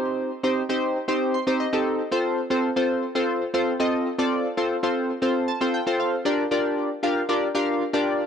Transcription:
\new Staff \with { instrumentName = "Synth keys" } { \time 4/4 \key bes \major \tempo 4 = 116 << { r2 r8 c'''8 ees''4 | r1 | r2 r8 a''8 g''8 f''8 | r1 | } \\ { <c' ees' g' c''>8 r16 <c' ees' g' c''>16 r16 <c' ees' g' c''>8 r16 <c' ees' g' c''>8 r16 <c' ees' g' c''>16 r16 <c' ees' g' a'>8 r16 | <c' f' a' c''>8 r16 <c' f' a' c''>16 r16 <c' f' a' c''>8 r16 <c' f' a' c''>8 r16 <c' f' a' c''>16 r16 <c' f' a' ees''>8 r16 | <c' f' a' d''>8 r16 <c' f' a' c''>16 r16 <c' f' a' c''>8 r16 <c' f' a' c''>8 r16 <c' f' a' c''>16 r16 <c' f' a' c''>8 r16 | <d' f' g' bes' d''>16 r16 <d' f' g' bes' d''>8. r16 <d' f' g' bes' f''>16 r16 <d' f' g' bes' d''>16 r16 <d' f' g' bes' f''>8 r16 <d' f' g' bes' d''>8 r16 | } >> }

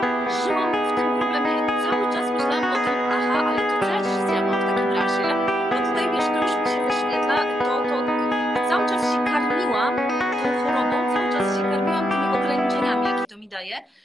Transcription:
\new Staff \with { instrumentName = "Clean electric guitar" } { \time 4/4 \key b \mixolydian \tempo 4 = 127 <b gis'>8 b8 dis'8 gis'8 b8 gis'8 dis'8 gis'8 | <b gis'>8 b8 cis'16 dis'16 fis'16 gis'16 b8 gis'8 dis'8 gis'8 | <g g'>8 b8 e'8 g'8 b8 g'8 e'8 g'8 | <b gis'>8 b8 dis'8 gis'8 b8 gis'8 dis'8 gis'8 |
b8 b8 dis'8 gis'8 b8 dis'8 b8 gis'8 | b8 b8 cis'16 dis'16 fis'16 gis'16 b8 dis'8 b8 gis'8 | g8 b8 e'8 g'8 b8 e'8 b8 g'8 | }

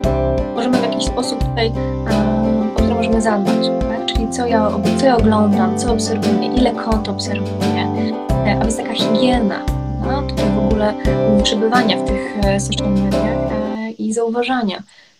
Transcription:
<<
  \new Staff \with { instrumentName = "Steel-string acoustic guitar" } { \time 4/4 \key c \major \tempo 4 = 87 <c e g c' d' g'>8 <g c' d' g'>16 <g c' d' g'>16 <c e g c' d' g'>8 <g c' d' g'>16 <g c' d' g'>8. <g c' d' g'>8 <c e g c' d' g'>8 <g c' d' g'>16 <g c' d' g'>16 | <f a c' f' g'>8 <a c' f' g'>16 <c' f' g'>16 <f a c' f' g'>8 <a c' f' g'>16 <c' f' g'>8. <a c' f' g'>8 <f a c' f' g'>8 <a b d' g'>16 <a b d' g'>16 | <g, d a b d' g'>8 <a b d' g'>16 <a b d' g'>16 <g, d a b d' g'>8 <a b d' g'>16 <a b d' g'>8. <a b d' g'>8 <g, d a b d' g'>8 <a b d' g'>16 <a b d' g'>16 | <c e g c' d' g'>8 <g c' d' g'>16 <g c' d' g'>16 <c e g c' d' g'>8 <g c' d' g'>16 <g c' d' g'>8. <g c' d' g'>8 <c e g c' d' g'>8 <g c' d' g'>16 <g c' d' g'>16 |
<c e g c' d' g'>8 <g c' d' g'>16 <g c' d' g'>16 <c e g c' d' g'>8 <g c' d' g'>16 <g c' d' g'>8. <g c' d' g'>8 <c e g c' d' g'>8 <g c' d' g'>16 <g c' d' g'>16 | }
  \new Staff \with { instrumentName = "Upright bass" } { \clef bass \time 4/4 \key c \major c,8 r4. c,2 | f,8 r4. f,4. g,8~ | g,4. r8 g,2 | c,8 r4. c,2 |
c,8 r4. c,2 | }
  \new DrumStaff \with { instrumentName = "Drums" } \drummode { \time 4/4 <hh bd>8 bd8 <hh sn>8 bd8 <hh bd>4 <hh sn>4 | <hh bd>8 bd8 <hh sn>8 bd8 <hh bd>8. sn16 <hh sn>8 bd8 | hh8 bd8 <hh sn>8 bd8 <hh bd>8. sn16 <hh sn>4 | <hh bd>8 bd8 <hh sn>8 bd8 <hh bd>4 <hh sn>8 bd8 |
<hh bd>8 bd8 <hh sn>8 bd8 <hh bd>8. sn16 <hh sn>4 | }
>>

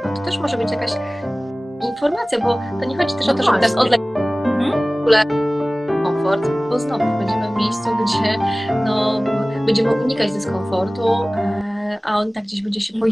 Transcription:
<<
  \new Staff \with { instrumentName = "Grand piano" } { \time 2/4 \key c \minor \tempo 4 = 105 << { b'8. f''16 ees''16 c''16 d''8 | c''4 g''8 f''8 | \key g \minor g''4 d''4 | c''4 d''8 c''8 |
d''4 a'4 | g'4 a'8 r8 | f''8 a''8 c'''8 bes''8 | a''8 g''8 f''8 ees''8 |
e''4 c''4 | bes'4 g''16 ees''16 f''8 | } \\ { r2 | r2 | <bes d'>2 | <a fis'>4 <d' g'>4 |
<d' f'>2 | <cis' e'>4 <d' f'>4 | <c' f'>4 <bes f'>4 | <bes g'>4 <a a'>4 |
<a a'>4 <a a'>4 | <bes g'>2 | } >> }
  \new Staff \with { instrumentName = "Grand piano" } { \clef bass \time 2/4 \key c \minor g,4 g,4 | <c g c'>4 r4 | \key g \minor g,8 g8 g,8 g8 | a,8 a8 g,8 g8 |
d8 d'8 d8 d'8 | e8 e'8 d8 d'8 | a,8 a8 bes,8 bes8 | g,8 g8 c8 c'8 |
cis8 cis'8 d8 d'8 | g,8 g8 g,8 g8 | }
>>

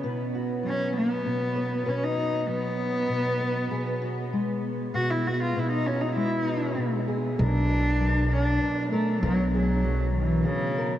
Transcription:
<<
  \new Staff \with { instrumentName = "Cello" } { \time 3/4 \key e \lydian \tempo 4 = 98 r4 cis'8 b4. | cis'16 dis'8. b2~ | b4 r4 fis'16 e'16 fis'16 eis'16 | e'16 dis'16 cis'16 dis'16 e'4 r4 |
d'4. d'4 a8 | fis8 fis4 e8 cis4 | }
  \new Staff \with { instrumentName = "Steel-string acoustic guitar" } { \time 3/4 \key e \lydian << { b'8 fis'2 b'8 | b'8 fis'2 b'8 | gis'8 fis'2 b8 | b8 fis'2 gis'8 |
ais'8 ais'2 ais'8 | ais'8 gis'2 ais'8 | } \\ { b,4 fis4 b,4 | b,4 fis4 b,4 | b,4 gis4 b,4 | b,4 gis4 b,4 |
b,4 fis4 b,4 | b,4 fis4 b,4 | } >> }
  \new Staff \with { instrumentName = "Upright bass" } { \clef bass \time 3/4 \key e \lydian r2. | r2. | r2. | r2. |
b,,2 r4 | b,,2 r4 | }
>>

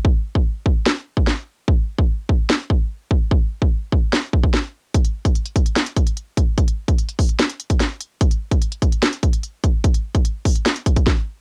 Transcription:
\new DrumStaff \with { instrumentName = "Drums" } \drummode { \time 4/4 \tempo 4 = 147 bd8. bd16 r8 bd8 sn8. bd16 sn4 | bd8. bd16 r8 bd8 sn8 bd8 r8 bd8 | bd8. bd16 r8 bd8 sn8 bd16 bd16 sn4 | <hh bd>16 hh8 <hh bd>16 hh16 hh16 <hh bd>16 hh16 <hh sn>16 hh16 <hh bd>16 hh16 hh8 <hh bd>8 |
<hh bd>16 hh8 <hh bd>16 hh16 hh16 <hho bd>16 hh16 <hh sn>16 hh16 hh16 <hh bd>16 <hh sn>8 hh8 | <hh bd>16 hh8 <hh bd>16 hh16 hh16 <hh bd>16 hh16 <hh sn>16 hh16 <hh bd>16 hh16 hh8 <hh bd>8 | <hh bd>16 hh8 <hh bd>16 hh8 <hho bd>16 hh16 <hh sn>16 hh16 <hh bd>16 <hh bd>16 <bd sn>4 | }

